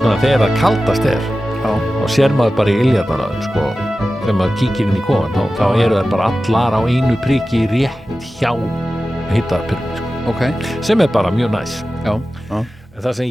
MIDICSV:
0, 0, Header, 1, 8, 480
1, 0, Start_track
1, 0, Tempo, 451467
1, 1359, Time_signature, 3, 2, 24, 8
1, 5680, Tempo, 474308
1, 7120, Tempo, 533808
1, 8560, Tempo, 564972
1, 12734, End_track
2, 0, Start_track
2, 0, Title_t, "Cor anglais"
2, 0, Program_c, 0, 69
2, 0, Note_on_c, 0, 73, 96
2, 167, Note_on_c, 0, 78, 93
2, 183, Note_off_c, 0, 73, 0
2, 407, Note_on_c, 0, 76, 87
2, 423, Note_off_c, 0, 78, 0
2, 642, Note_off_c, 0, 76, 0
2, 646, Note_on_c, 0, 78, 93
2, 870, Note_on_c, 0, 76, 86
2, 886, Note_off_c, 0, 78, 0
2, 1116, Note_on_c, 0, 69, 71
2, 1132, Note_off_c, 0, 76, 0
2, 1240, Note_on_c, 0, 71, 56
2, 1256, Note_off_c, 0, 69, 0
2, 1360, Note_off_c, 0, 71, 0
2, 1378, Note_on_c, 0, 73, 76
2, 2311, Note_off_c, 0, 73, 0
2, 2318, Note_on_c, 0, 73, 65
2, 2556, Note_off_c, 0, 73, 0
2, 2568, Note_on_c, 0, 74, 64
2, 2622, Note_off_c, 0, 74, 0
2, 2675, Note_on_c, 0, 73, 52
2, 2787, Note_off_c, 0, 73, 0
2, 2793, Note_on_c, 0, 71, 74
2, 3027, Note_off_c, 0, 71, 0
2, 3034, Note_on_c, 0, 76, 64
2, 3275, Note_off_c, 0, 76, 0
2, 3280, Note_on_c, 0, 74, 71
2, 3494, Note_off_c, 0, 74, 0
2, 3500, Note_on_c, 0, 76, 66
2, 3741, Note_off_c, 0, 76, 0
2, 3747, Note_on_c, 0, 78, 72
2, 3988, Note_off_c, 0, 78, 0
2, 3995, Note_on_c, 0, 76, 75
2, 4239, Note_on_c, 0, 74, 68
2, 4255, Note_off_c, 0, 76, 0
2, 4467, Note_off_c, 0, 74, 0
2, 4473, Note_on_c, 0, 73, 68
2, 4716, Note_on_c, 0, 71, 73
2, 4731, Note_off_c, 0, 73, 0
2, 5195, Note_off_c, 0, 71, 0
2, 5213, Note_on_c, 0, 71, 74
2, 5444, Note_on_c, 0, 73, 68
2, 5460, Note_off_c, 0, 71, 0
2, 5557, Note_on_c, 0, 71, 63
2, 5573, Note_off_c, 0, 73, 0
2, 5669, Note_on_c, 0, 69, 76
2, 5684, Note_off_c, 0, 71, 0
2, 5907, Note_on_c, 0, 74, 76
2, 5922, Note_off_c, 0, 69, 0
2, 6151, Note_on_c, 0, 73, 69
2, 6166, Note_off_c, 0, 74, 0
2, 6393, Note_on_c, 0, 74, 66
2, 6408, Note_off_c, 0, 73, 0
2, 6503, Note_off_c, 0, 74, 0
2, 6509, Note_on_c, 0, 73, 63
2, 6562, Note_off_c, 0, 73, 0
2, 6628, Note_on_c, 0, 71, 67
2, 6881, Note_on_c, 0, 73, 64
2, 6897, Note_off_c, 0, 71, 0
2, 6999, Note_off_c, 0, 73, 0
2, 7007, Note_on_c, 0, 74, 49
2, 7123, Note_off_c, 0, 74, 0
2, 7130, Note_on_c, 0, 76, 65
2, 8045, Note_off_c, 0, 76, 0
2, 8568, Note_on_c, 0, 76, 53
2, 11664, Note_off_c, 0, 76, 0
2, 12734, End_track
3, 0, Start_track
3, 0, Title_t, "Violin section"
3, 0, Program_c, 1, 48
3, 0, Note_on_c, 1, 73, 87
3, 152, Note_on_c, 1, 78, 84
3, 156, Note_off_c, 1, 73, 0
3, 390, Note_off_c, 1, 78, 0
3, 391, Note_on_c, 1, 76, 68
3, 629, Note_off_c, 1, 76, 0
3, 640, Note_on_c, 1, 78, 75
3, 725, Note_off_c, 1, 78, 0
3, 864, Note_on_c, 1, 76, 73
3, 950, Note_off_c, 1, 76, 0
3, 1138, Note_on_c, 1, 69, 59
3, 1182, Note_off_c, 1, 69, 0
3, 1249, Note_on_c, 1, 71, 55
3, 1339, Note_on_c, 1, 73, 66
3, 1362, Note_off_c, 1, 71, 0
3, 2292, Note_off_c, 1, 73, 0
3, 2325, Note_on_c, 1, 73, 52
3, 2559, Note_off_c, 1, 73, 0
3, 2576, Note_on_c, 1, 74, 49
3, 2622, Note_off_c, 1, 74, 0
3, 2684, Note_on_c, 1, 73, 47
3, 2732, Note_off_c, 1, 73, 0
3, 2803, Note_on_c, 1, 71, 58
3, 3040, Note_off_c, 1, 71, 0
3, 3047, Note_on_c, 1, 76, 60
3, 3287, Note_off_c, 1, 76, 0
3, 3290, Note_on_c, 1, 74, 61
3, 3522, Note_on_c, 1, 76, 55
3, 3523, Note_off_c, 1, 74, 0
3, 3747, Note_on_c, 1, 78, 59
3, 3758, Note_off_c, 1, 76, 0
3, 3975, Note_on_c, 1, 76, 59
3, 3995, Note_off_c, 1, 78, 0
3, 4229, Note_off_c, 1, 76, 0
3, 4246, Note_on_c, 1, 74, 61
3, 4465, Note_on_c, 1, 73, 57
3, 4480, Note_off_c, 1, 74, 0
3, 4713, Note_off_c, 1, 73, 0
3, 4713, Note_on_c, 1, 71, 51
3, 5178, Note_off_c, 1, 71, 0
3, 5191, Note_on_c, 1, 71, 58
3, 5429, Note_off_c, 1, 71, 0
3, 5439, Note_on_c, 1, 73, 60
3, 5545, Note_on_c, 1, 71, 54
3, 5556, Note_off_c, 1, 73, 0
3, 5672, Note_off_c, 1, 71, 0
3, 5674, Note_on_c, 1, 69, 68
3, 5908, Note_off_c, 1, 69, 0
3, 5910, Note_on_c, 1, 74, 60
3, 6134, Note_on_c, 1, 73, 54
3, 6144, Note_off_c, 1, 74, 0
3, 6362, Note_on_c, 1, 74, 56
3, 6376, Note_off_c, 1, 73, 0
3, 6492, Note_off_c, 1, 74, 0
3, 6494, Note_on_c, 1, 73, 52
3, 6616, Note_off_c, 1, 73, 0
3, 6616, Note_on_c, 1, 71, 55
3, 6697, Note_off_c, 1, 71, 0
3, 6864, Note_on_c, 1, 73, 52
3, 6988, Note_off_c, 1, 73, 0
3, 6993, Note_on_c, 1, 74, 46
3, 7116, Note_off_c, 1, 74, 0
3, 7131, Note_on_c, 1, 76, 53
3, 8065, Note_off_c, 1, 76, 0
3, 8554, Note_on_c, 1, 71, 44
3, 11651, Note_off_c, 1, 71, 0
3, 12734, End_track
4, 0, Start_track
4, 0, Title_t, "Violin section"
4, 0, Program_c, 2, 48
4, 0, Note_on_c, 2, 69, 66
4, 380, Note_off_c, 2, 69, 0
4, 401, Note_on_c, 2, 69, 67
4, 869, Note_off_c, 2, 69, 0
4, 905, Note_on_c, 2, 69, 63
4, 1353, Note_off_c, 2, 69, 0
4, 1365, Note_on_c, 2, 69, 51
4, 2305, Note_off_c, 2, 69, 0
4, 2319, Note_on_c, 2, 69, 48
4, 2584, Note_off_c, 2, 69, 0
4, 2795, Note_on_c, 2, 71, 46
4, 2880, Note_off_c, 2, 71, 0
4, 3043, Note_on_c, 2, 71, 45
4, 3128, Note_off_c, 2, 71, 0
4, 3264, Note_on_c, 2, 71, 43
4, 3350, Note_off_c, 2, 71, 0
4, 3528, Note_on_c, 2, 71, 43
4, 3613, Note_off_c, 2, 71, 0
4, 3769, Note_on_c, 2, 71, 45
4, 3854, Note_off_c, 2, 71, 0
4, 4000, Note_on_c, 2, 71, 46
4, 4085, Note_off_c, 2, 71, 0
4, 4255, Note_on_c, 2, 71, 46
4, 4340, Note_off_c, 2, 71, 0
4, 4495, Note_on_c, 2, 71, 48
4, 4580, Note_off_c, 2, 71, 0
4, 4708, Note_on_c, 2, 71, 44
4, 4794, Note_off_c, 2, 71, 0
4, 4959, Note_on_c, 2, 71, 46
4, 5044, Note_off_c, 2, 71, 0
4, 5204, Note_on_c, 2, 71, 47
4, 5289, Note_off_c, 2, 71, 0
4, 5436, Note_on_c, 2, 71, 48
4, 5521, Note_off_c, 2, 71, 0
4, 5679, Note_on_c, 2, 66, 50
4, 5760, Note_off_c, 2, 66, 0
4, 5911, Note_on_c, 2, 66, 51
4, 5992, Note_off_c, 2, 66, 0
4, 6138, Note_on_c, 2, 66, 46
4, 6219, Note_off_c, 2, 66, 0
4, 6370, Note_on_c, 2, 66, 46
4, 6451, Note_off_c, 2, 66, 0
4, 6612, Note_on_c, 2, 66, 48
4, 6693, Note_off_c, 2, 66, 0
4, 6857, Note_on_c, 2, 66, 42
4, 6938, Note_off_c, 2, 66, 0
4, 7115, Note_on_c, 2, 68, 40
4, 7188, Note_off_c, 2, 68, 0
4, 7343, Note_on_c, 2, 68, 36
4, 7415, Note_off_c, 2, 68, 0
4, 7575, Note_on_c, 2, 68, 35
4, 7647, Note_off_c, 2, 68, 0
4, 7809, Note_on_c, 2, 68, 36
4, 7881, Note_off_c, 2, 68, 0
4, 8061, Note_on_c, 2, 68, 38
4, 8133, Note_off_c, 2, 68, 0
4, 8309, Note_on_c, 2, 68, 34
4, 8381, Note_off_c, 2, 68, 0
4, 8550, Note_on_c, 2, 68, 43
4, 11648, Note_off_c, 2, 68, 0
4, 12734, End_track
5, 0, Start_track
5, 0, Title_t, "Viola section"
5, 0, Program_c, 3, 48
5, 0, Note_on_c, 3, 61, 71
5, 0, Note_on_c, 3, 64, 70
5, 374, Note_off_c, 3, 61, 0
5, 375, Note_off_c, 3, 64, 0
5, 415, Note_on_c, 3, 64, 70
5, 420, Note_on_c, 3, 61, 68
5, 869, Note_off_c, 3, 61, 0
5, 877, Note_off_c, 3, 64, 0
5, 882, Note_on_c, 3, 61, 55
5, 889, Note_on_c, 3, 64, 62
5, 1351, Note_off_c, 3, 61, 0
5, 1351, Note_off_c, 3, 64, 0
5, 1364, Note_on_c, 3, 64, 54
5, 1365, Note_on_c, 3, 61, 50
5, 2304, Note_off_c, 3, 64, 0
5, 2305, Note_off_c, 3, 61, 0
5, 2325, Note_on_c, 3, 61, 47
5, 2330, Note_on_c, 3, 64, 46
5, 2586, Note_off_c, 3, 61, 0
5, 2589, Note_off_c, 3, 64, 0
5, 2807, Note_on_c, 3, 64, 47
5, 2812, Note_on_c, 3, 56, 46
5, 2892, Note_off_c, 3, 64, 0
5, 2897, Note_off_c, 3, 56, 0
5, 3056, Note_on_c, 3, 56, 43
5, 3063, Note_on_c, 3, 64, 42
5, 3141, Note_off_c, 3, 56, 0
5, 3148, Note_off_c, 3, 64, 0
5, 3296, Note_on_c, 3, 64, 47
5, 3300, Note_on_c, 3, 56, 48
5, 3381, Note_off_c, 3, 64, 0
5, 3385, Note_off_c, 3, 56, 0
5, 3535, Note_on_c, 3, 56, 44
5, 3549, Note_on_c, 3, 64, 41
5, 3620, Note_off_c, 3, 56, 0
5, 3634, Note_off_c, 3, 64, 0
5, 3780, Note_on_c, 3, 64, 44
5, 3783, Note_on_c, 3, 56, 41
5, 3865, Note_off_c, 3, 64, 0
5, 3868, Note_off_c, 3, 56, 0
5, 4010, Note_on_c, 3, 64, 43
5, 4011, Note_on_c, 3, 56, 41
5, 4095, Note_off_c, 3, 64, 0
5, 4096, Note_off_c, 3, 56, 0
5, 4245, Note_on_c, 3, 56, 48
5, 4248, Note_on_c, 3, 64, 47
5, 4330, Note_off_c, 3, 56, 0
5, 4333, Note_off_c, 3, 64, 0
5, 4470, Note_on_c, 3, 64, 44
5, 4472, Note_on_c, 3, 56, 43
5, 4555, Note_off_c, 3, 64, 0
5, 4557, Note_off_c, 3, 56, 0
5, 4707, Note_on_c, 3, 56, 45
5, 4710, Note_on_c, 3, 64, 48
5, 4792, Note_off_c, 3, 56, 0
5, 4795, Note_off_c, 3, 64, 0
5, 4944, Note_on_c, 3, 64, 46
5, 4948, Note_on_c, 3, 56, 43
5, 5029, Note_off_c, 3, 64, 0
5, 5033, Note_off_c, 3, 56, 0
5, 5185, Note_on_c, 3, 64, 44
5, 5189, Note_on_c, 3, 56, 44
5, 5270, Note_off_c, 3, 64, 0
5, 5274, Note_off_c, 3, 56, 0
5, 5438, Note_on_c, 3, 64, 47
5, 5446, Note_on_c, 3, 56, 43
5, 5523, Note_off_c, 3, 64, 0
5, 5531, Note_off_c, 3, 56, 0
5, 5682, Note_on_c, 3, 57, 51
5, 5689, Note_on_c, 3, 61, 51
5, 5763, Note_off_c, 3, 57, 0
5, 5770, Note_off_c, 3, 61, 0
5, 5917, Note_on_c, 3, 57, 48
5, 5917, Note_on_c, 3, 61, 50
5, 5998, Note_off_c, 3, 57, 0
5, 5998, Note_off_c, 3, 61, 0
5, 6141, Note_on_c, 3, 61, 46
5, 6146, Note_on_c, 3, 57, 51
5, 6221, Note_off_c, 3, 61, 0
5, 6227, Note_off_c, 3, 57, 0
5, 6374, Note_on_c, 3, 61, 45
5, 6380, Note_on_c, 3, 57, 43
5, 6455, Note_off_c, 3, 61, 0
5, 6461, Note_off_c, 3, 57, 0
5, 6621, Note_on_c, 3, 61, 45
5, 6632, Note_on_c, 3, 57, 46
5, 6702, Note_off_c, 3, 61, 0
5, 6713, Note_off_c, 3, 57, 0
5, 6873, Note_on_c, 3, 57, 40
5, 6875, Note_on_c, 3, 61, 42
5, 6954, Note_off_c, 3, 57, 0
5, 6955, Note_off_c, 3, 61, 0
5, 7130, Note_on_c, 3, 64, 38
5, 7131, Note_on_c, 3, 59, 43
5, 7202, Note_off_c, 3, 64, 0
5, 7203, Note_off_c, 3, 59, 0
5, 7346, Note_on_c, 3, 59, 38
5, 7350, Note_on_c, 3, 64, 39
5, 7418, Note_off_c, 3, 59, 0
5, 7422, Note_off_c, 3, 64, 0
5, 7587, Note_on_c, 3, 59, 36
5, 7592, Note_on_c, 3, 64, 38
5, 7659, Note_off_c, 3, 59, 0
5, 7664, Note_off_c, 3, 64, 0
5, 7833, Note_on_c, 3, 64, 36
5, 7836, Note_on_c, 3, 59, 33
5, 7905, Note_off_c, 3, 64, 0
5, 7908, Note_off_c, 3, 59, 0
5, 8072, Note_on_c, 3, 59, 35
5, 8073, Note_on_c, 3, 64, 34
5, 8144, Note_off_c, 3, 59, 0
5, 8145, Note_off_c, 3, 64, 0
5, 8312, Note_on_c, 3, 64, 35
5, 8314, Note_on_c, 3, 59, 33
5, 8384, Note_off_c, 3, 64, 0
5, 8386, Note_off_c, 3, 59, 0
5, 8569, Note_on_c, 3, 59, 48
5, 8574, Note_on_c, 3, 64, 43
5, 11666, Note_off_c, 3, 59, 0
5, 11671, Note_off_c, 3, 64, 0
5, 12734, End_track
6, 0, Start_track
6, 0, Title_t, "Cello section"
6, 0, Program_c, 4, 48
6, 0, Note_on_c, 4, 45, 78
6, 1750, Note_off_c, 4, 45, 0
6, 1845, Note_on_c, 4, 40, 53
6, 2066, Note_off_c, 4, 40, 0
6, 2080, Note_on_c, 4, 45, 57
6, 2316, Note_off_c, 4, 45, 0
6, 2329, Note_on_c, 4, 44, 56
6, 2562, Note_off_c, 4, 44, 0
6, 2575, Note_on_c, 4, 45, 51
6, 2810, Note_off_c, 4, 45, 0
6, 2816, Note_on_c, 4, 44, 62
6, 2901, Note_off_c, 4, 44, 0
6, 3058, Note_on_c, 4, 44, 48
6, 3143, Note_off_c, 4, 44, 0
6, 3300, Note_on_c, 4, 44, 46
6, 3385, Note_off_c, 4, 44, 0
6, 3540, Note_on_c, 4, 44, 45
6, 3625, Note_off_c, 4, 44, 0
6, 3778, Note_on_c, 4, 44, 50
6, 3863, Note_off_c, 4, 44, 0
6, 4025, Note_on_c, 4, 44, 48
6, 4110, Note_off_c, 4, 44, 0
6, 4250, Note_on_c, 4, 44, 54
6, 4335, Note_off_c, 4, 44, 0
6, 4504, Note_on_c, 4, 44, 50
6, 4590, Note_off_c, 4, 44, 0
6, 4728, Note_on_c, 4, 44, 50
6, 4813, Note_off_c, 4, 44, 0
6, 4963, Note_on_c, 4, 44, 48
6, 5048, Note_off_c, 4, 44, 0
6, 5206, Note_on_c, 4, 44, 52
6, 5291, Note_off_c, 4, 44, 0
6, 5442, Note_on_c, 4, 44, 55
6, 5527, Note_off_c, 4, 44, 0
6, 5690, Note_on_c, 4, 42, 61
6, 5771, Note_off_c, 4, 42, 0
6, 5924, Note_on_c, 4, 42, 49
6, 6005, Note_off_c, 4, 42, 0
6, 6162, Note_on_c, 4, 42, 48
6, 6243, Note_off_c, 4, 42, 0
6, 6399, Note_on_c, 4, 42, 55
6, 6480, Note_off_c, 4, 42, 0
6, 6636, Note_on_c, 4, 42, 48
6, 6717, Note_off_c, 4, 42, 0
6, 6889, Note_on_c, 4, 42, 48
6, 6970, Note_off_c, 4, 42, 0
6, 7130, Note_on_c, 4, 40, 52
6, 7201, Note_off_c, 4, 40, 0
6, 7360, Note_on_c, 4, 40, 42
6, 7432, Note_off_c, 4, 40, 0
6, 7588, Note_on_c, 4, 40, 38
6, 7660, Note_off_c, 4, 40, 0
6, 7818, Note_on_c, 4, 40, 38
6, 7890, Note_off_c, 4, 40, 0
6, 8051, Note_on_c, 4, 40, 36
6, 8123, Note_off_c, 4, 40, 0
6, 8305, Note_on_c, 4, 40, 40
6, 8376, Note_off_c, 4, 40, 0
6, 8557, Note_on_c, 4, 40, 49
6, 11654, Note_off_c, 4, 40, 0
6, 12734, End_track
7, 0, Start_track
7, 0, Title_t, "Timpani"
7, 0, Program_c, 5, 47
7, 8566, Note_on_c, 5, 40, 35
7, 11662, Note_off_c, 5, 40, 0
7, 12734, End_track
8, 0, Start_track
8, 0, Title_t, "Double bass section"
8, 0, Program_c, 6, 48
8, 0, Note_on_c, 6, 33, 76
8, 2549, Note_off_c, 6, 33, 0
8, 2812, Note_on_c, 6, 32, 53
8, 2898, Note_off_c, 6, 32, 0
8, 3054, Note_on_c, 6, 32, 52
8, 3139, Note_off_c, 6, 32, 0
8, 3291, Note_on_c, 6, 32, 56
8, 3377, Note_off_c, 6, 32, 0
8, 3530, Note_on_c, 6, 32, 47
8, 3616, Note_off_c, 6, 32, 0
8, 3771, Note_on_c, 6, 32, 48
8, 3856, Note_off_c, 6, 32, 0
8, 4011, Note_on_c, 6, 32, 48
8, 4096, Note_off_c, 6, 32, 0
8, 4254, Note_on_c, 6, 32, 57
8, 4339, Note_off_c, 6, 32, 0
8, 4493, Note_on_c, 6, 32, 56
8, 4578, Note_off_c, 6, 32, 0
8, 4730, Note_on_c, 6, 32, 58
8, 4816, Note_off_c, 6, 32, 0
8, 4972, Note_on_c, 6, 32, 47
8, 5057, Note_off_c, 6, 32, 0
8, 5205, Note_on_c, 6, 32, 56
8, 5290, Note_off_c, 6, 32, 0
8, 5453, Note_on_c, 6, 32, 51
8, 5538, Note_off_c, 6, 32, 0
8, 5693, Note_on_c, 6, 30, 60
8, 5774, Note_off_c, 6, 30, 0
8, 5920, Note_on_c, 6, 30, 59
8, 6001, Note_off_c, 6, 30, 0
8, 6152, Note_on_c, 6, 30, 54
8, 6233, Note_off_c, 6, 30, 0
8, 6389, Note_on_c, 6, 30, 50
8, 6470, Note_off_c, 6, 30, 0
8, 6628, Note_on_c, 6, 30, 54
8, 6709, Note_off_c, 6, 30, 0
8, 6878, Note_on_c, 6, 30, 44
8, 6959, Note_off_c, 6, 30, 0
8, 7125, Note_on_c, 6, 28, 47
8, 7197, Note_off_c, 6, 28, 0
8, 7358, Note_on_c, 6, 28, 45
8, 7430, Note_off_c, 6, 28, 0
8, 7587, Note_on_c, 6, 28, 43
8, 7659, Note_off_c, 6, 28, 0
8, 7824, Note_on_c, 6, 28, 37
8, 7896, Note_off_c, 6, 28, 0
8, 8060, Note_on_c, 6, 28, 39
8, 8132, Note_off_c, 6, 28, 0
8, 8301, Note_on_c, 6, 28, 36
8, 8373, Note_off_c, 6, 28, 0
8, 8553, Note_on_c, 6, 28, 47
8, 11650, Note_off_c, 6, 28, 0
8, 12734, End_track
0, 0, End_of_file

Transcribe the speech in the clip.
svona þegar það kaldast er já, þá sér maður bara í iljarnar sko, þegar maður kíkir inn í kofan þá, þá eru þær bara allar á einu priki rétt hjá hittaperunni sko. ok. Sem er bara mjög næs. Já, já, en það sem